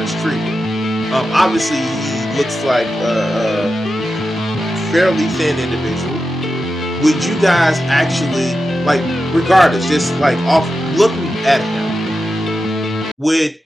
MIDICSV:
0, 0, Header, 1, 4, 480
1, 0, Start_track
1, 0, Tempo, 750939
1, 1487, Time_signature, 4, 2, 24, 8
1, 8384, End_track
2, 0, Start_track
2, 0, Title_t, "Lead electric guitar"
2, 0, Program_c, 0, 29
2, 304, Note_on_c, 0, 69, 81
2, 532, Note_off_c, 0, 69, 0
2, 540, Note_on_c, 0, 69, 91
2, 1023, Note_on_c, 0, 76, 109
2, 1027, Note_off_c, 0, 69, 0
2, 1507, Note_off_c, 0, 76, 0
2, 1510, Note_on_c, 0, 74, 94
2, 1739, Note_off_c, 0, 74, 0
2, 1747, Note_on_c, 0, 74, 101
2, 1980, Note_on_c, 0, 72, 98
2, 1983, Note_off_c, 0, 74, 0
2, 2216, Note_off_c, 0, 72, 0
2, 2218, Note_on_c, 0, 71, 87
2, 2458, Note_off_c, 0, 71, 0
2, 2464, Note_on_c, 0, 69, 79
2, 2937, Note_off_c, 0, 69, 0
2, 2937, Note_on_c, 0, 67, 79
2, 3148, Note_off_c, 0, 67, 0
2, 4116, Note_on_c, 0, 69, 88
2, 4350, Note_off_c, 0, 69, 0
2, 4358, Note_on_c, 0, 69, 91
2, 4843, Note_on_c, 0, 76, 97
2, 4856, Note_off_c, 0, 69, 0
2, 5322, Note_off_c, 0, 76, 0
2, 5324, Note_on_c, 0, 74, 103
2, 5557, Note_on_c, 0, 72, 98
2, 5573, Note_off_c, 0, 74, 0
2, 5809, Note_off_c, 0, 72, 0
2, 5811, Note_on_c, 0, 69, 93
2, 6044, Note_off_c, 0, 69, 0
2, 6047, Note_on_c, 0, 71, 88
2, 6289, Note_off_c, 0, 71, 0
2, 6292, Note_on_c, 0, 69, 80
2, 6771, Note_off_c, 0, 69, 0
2, 6771, Note_on_c, 0, 67, 80
2, 6986, Note_off_c, 0, 67, 0
2, 7975, Note_on_c, 0, 69, 87
2, 8200, Note_off_c, 0, 69, 0
2, 8207, Note_on_c, 0, 69, 101
2, 8384, Note_off_c, 0, 69, 0
2, 8384, End_track
3, 0, Start_track
3, 0, Title_t, "Distorted electric guitar"
3, 0, Program_c, 1, 30
3, 40, Note_on_c, 1, 45, 92
3, 51, Note_on_c, 1, 52, 112
3, 62, Note_on_c, 1, 57, 103
3, 405, Note_off_c, 1, 52, 0
3, 405, Note_off_c, 1, 57, 0
3, 640, Note_on_c, 1, 57, 73
3, 644, Note_off_c, 1, 45, 0
3, 659, Note_on_c, 1, 52, 58
3, 761, Note_on_c, 1, 45, 83
3, 764, Note_off_c, 1, 52, 0
3, 772, Note_on_c, 1, 52, 81
3, 778, Note_off_c, 1, 57, 0
3, 781, Note_on_c, 1, 57, 87
3, 882, Note_off_c, 1, 52, 0
3, 883, Note_off_c, 1, 57, 0
3, 988, Note_off_c, 1, 45, 0
3, 996, Note_on_c, 1, 45, 106
3, 1009, Note_on_c, 1, 52, 115
3, 1018, Note_on_c, 1, 57, 106
3, 1227, Note_off_c, 1, 45, 0
3, 1235, Note_on_c, 1, 45, 75
3, 1237, Note_off_c, 1, 52, 0
3, 1245, Note_on_c, 1, 52, 80
3, 1252, Note_off_c, 1, 57, 0
3, 1255, Note_on_c, 1, 57, 99
3, 1355, Note_off_c, 1, 57, 0
3, 1357, Note_on_c, 1, 57, 75
3, 1371, Note_off_c, 1, 52, 0
3, 1379, Note_on_c, 1, 52, 58
3, 1466, Note_off_c, 1, 45, 0
3, 1477, Note_on_c, 1, 45, 102
3, 1478, Note_off_c, 1, 52, 0
3, 1488, Note_on_c, 1, 52, 95
3, 1494, Note_off_c, 1, 57, 0
3, 1496, Note_on_c, 1, 57, 107
3, 1828, Note_off_c, 1, 57, 0
3, 1836, Note_on_c, 1, 57, 76
3, 1848, Note_off_c, 1, 52, 0
3, 1856, Note_on_c, 1, 52, 57
3, 1946, Note_off_c, 1, 45, 0
3, 1954, Note_on_c, 1, 45, 88
3, 1958, Note_off_c, 1, 52, 0
3, 1966, Note_on_c, 1, 52, 109
3, 1969, Note_off_c, 1, 57, 0
3, 1976, Note_on_c, 1, 57, 103
3, 2316, Note_off_c, 1, 57, 0
3, 2322, Note_off_c, 1, 52, 0
3, 2557, Note_on_c, 1, 57, 75
3, 2559, Note_off_c, 1, 45, 0
3, 2578, Note_on_c, 1, 52, 63
3, 2672, Note_on_c, 1, 45, 74
3, 2677, Note_off_c, 1, 52, 0
3, 2685, Note_on_c, 1, 52, 80
3, 2687, Note_off_c, 1, 57, 0
3, 2695, Note_on_c, 1, 57, 84
3, 2790, Note_off_c, 1, 57, 0
3, 2795, Note_off_c, 1, 52, 0
3, 2900, Note_off_c, 1, 45, 0
3, 2908, Note_on_c, 1, 45, 91
3, 2920, Note_on_c, 1, 52, 103
3, 2932, Note_on_c, 1, 57, 109
3, 3142, Note_off_c, 1, 45, 0
3, 3150, Note_on_c, 1, 45, 71
3, 3154, Note_off_c, 1, 52, 0
3, 3161, Note_on_c, 1, 52, 76
3, 3164, Note_off_c, 1, 57, 0
3, 3171, Note_on_c, 1, 57, 83
3, 3264, Note_off_c, 1, 57, 0
3, 3271, Note_on_c, 1, 57, 70
3, 3284, Note_off_c, 1, 52, 0
3, 3292, Note_on_c, 1, 52, 57
3, 3382, Note_off_c, 1, 45, 0
3, 3383, Note_off_c, 1, 57, 0
3, 3393, Note_on_c, 1, 41, 87
3, 3394, Note_off_c, 1, 52, 0
3, 3401, Note_on_c, 1, 48, 104
3, 3413, Note_on_c, 1, 53, 105
3, 3753, Note_off_c, 1, 53, 0
3, 3755, Note_on_c, 1, 53, 70
3, 3767, Note_off_c, 1, 48, 0
3, 3774, Note_on_c, 1, 48, 60
3, 3872, Note_off_c, 1, 41, 0
3, 3875, Note_on_c, 1, 41, 88
3, 3878, Note_off_c, 1, 48, 0
3, 3886, Note_on_c, 1, 48, 98
3, 3890, Note_off_c, 1, 53, 0
3, 3893, Note_on_c, 1, 53, 95
3, 4227, Note_off_c, 1, 53, 0
3, 4233, Note_off_c, 1, 48, 0
3, 4467, Note_on_c, 1, 53, 73
3, 4480, Note_off_c, 1, 41, 0
3, 4489, Note_on_c, 1, 48, 54
3, 4591, Note_on_c, 1, 41, 73
3, 4595, Note_off_c, 1, 48, 0
3, 4603, Note_off_c, 1, 53, 0
3, 4603, Note_on_c, 1, 48, 84
3, 4610, Note_on_c, 1, 53, 89
3, 4706, Note_off_c, 1, 53, 0
3, 4712, Note_off_c, 1, 48, 0
3, 4819, Note_off_c, 1, 41, 0
3, 4827, Note_on_c, 1, 41, 91
3, 4836, Note_on_c, 1, 48, 116
3, 4848, Note_on_c, 1, 53, 107
3, 5060, Note_off_c, 1, 41, 0
3, 5068, Note_on_c, 1, 41, 77
3, 5071, Note_off_c, 1, 48, 0
3, 5079, Note_on_c, 1, 48, 88
3, 5080, Note_off_c, 1, 53, 0
3, 5087, Note_on_c, 1, 53, 85
3, 5182, Note_off_c, 1, 53, 0
3, 5190, Note_on_c, 1, 53, 78
3, 5204, Note_off_c, 1, 48, 0
3, 5212, Note_on_c, 1, 48, 60
3, 5300, Note_off_c, 1, 41, 0
3, 5307, Note_on_c, 1, 41, 89
3, 5310, Note_off_c, 1, 48, 0
3, 5318, Note_on_c, 1, 48, 105
3, 5322, Note_off_c, 1, 53, 0
3, 5330, Note_on_c, 1, 53, 114
3, 5664, Note_off_c, 1, 53, 0
3, 5672, Note_on_c, 1, 53, 72
3, 5684, Note_off_c, 1, 48, 0
3, 5692, Note_on_c, 1, 48, 58
3, 5781, Note_off_c, 1, 41, 0
3, 5789, Note_on_c, 1, 41, 99
3, 5791, Note_off_c, 1, 48, 0
3, 5799, Note_on_c, 1, 48, 87
3, 5801, Note_off_c, 1, 53, 0
3, 5809, Note_on_c, 1, 53, 109
3, 6149, Note_off_c, 1, 53, 0
3, 6152, Note_off_c, 1, 48, 0
3, 6390, Note_on_c, 1, 53, 64
3, 6399, Note_off_c, 1, 41, 0
3, 6412, Note_on_c, 1, 48, 63
3, 6514, Note_on_c, 1, 41, 72
3, 6516, Note_off_c, 1, 48, 0
3, 6524, Note_on_c, 1, 48, 74
3, 6528, Note_off_c, 1, 53, 0
3, 6535, Note_on_c, 1, 53, 78
3, 6630, Note_off_c, 1, 53, 0
3, 6635, Note_off_c, 1, 48, 0
3, 6745, Note_off_c, 1, 41, 0
3, 6753, Note_on_c, 1, 41, 95
3, 6762, Note_on_c, 1, 48, 98
3, 6771, Note_on_c, 1, 53, 115
3, 6988, Note_off_c, 1, 41, 0
3, 6996, Note_on_c, 1, 41, 83
3, 6997, Note_off_c, 1, 48, 0
3, 7005, Note_on_c, 1, 48, 84
3, 7006, Note_off_c, 1, 53, 0
3, 7014, Note_on_c, 1, 53, 88
3, 7104, Note_off_c, 1, 53, 0
3, 7111, Note_on_c, 1, 53, 73
3, 7123, Note_off_c, 1, 48, 0
3, 7131, Note_on_c, 1, 48, 59
3, 7227, Note_off_c, 1, 53, 0
3, 7229, Note_off_c, 1, 41, 0
3, 7230, Note_off_c, 1, 48, 0
3, 7233, Note_on_c, 1, 45, 92
3, 7243, Note_on_c, 1, 52, 107
3, 7252, Note_on_c, 1, 57, 110
3, 7591, Note_off_c, 1, 57, 0
3, 7598, Note_on_c, 1, 57, 78
3, 7616, Note_off_c, 1, 52, 0
3, 7619, Note_on_c, 1, 52, 70
3, 7705, Note_off_c, 1, 45, 0
3, 7713, Note_on_c, 1, 45, 90
3, 7721, Note_off_c, 1, 52, 0
3, 7723, Note_on_c, 1, 52, 105
3, 7726, Note_off_c, 1, 57, 0
3, 7733, Note_on_c, 1, 57, 101
3, 8074, Note_off_c, 1, 57, 0
3, 8080, Note_off_c, 1, 52, 0
3, 8321, Note_on_c, 1, 57, 82
3, 8325, Note_off_c, 1, 45, 0
3, 8338, Note_on_c, 1, 52, 67
3, 8384, Note_off_c, 1, 52, 0
3, 8384, Note_off_c, 1, 57, 0
3, 8384, End_track
4, 0, Start_track
4, 0, Title_t, "Muted distorted electric guitar strokes"
4, 407, Note_on_c, 9, 29, 49
4, 471, Note_off_c, 9, 29, 0
4, 886, Note_on_c, 9, 29, 51
4, 950, Note_off_c, 9, 29, 0
4, 2324, Note_on_c, 9, 29, 49
4, 2388, Note_off_c, 9, 29, 0
4, 2798, Note_on_c, 9, 29, 57
4, 2862, Note_off_c, 9, 29, 0
4, 4235, Note_on_c, 9, 29, 47
4, 4299, Note_off_c, 9, 29, 0
4, 4714, Note_on_c, 9, 29, 58
4, 4778, Note_off_c, 9, 29, 0
4, 6157, Note_on_c, 9, 29, 52
4, 6221, Note_off_c, 9, 29, 0
4, 6637, Note_on_c, 9, 29, 60
4, 6701, Note_off_c, 9, 29, 0
4, 8082, Note_on_c, 9, 29, 49
4, 8146, Note_off_c, 9, 29, 0
4, 8384, End_track
0, 0, End_of_file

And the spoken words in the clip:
the street, um, obviously he looks like a, a fairly thin individual. Would you guys actually like, regardless, just like off looking at him, would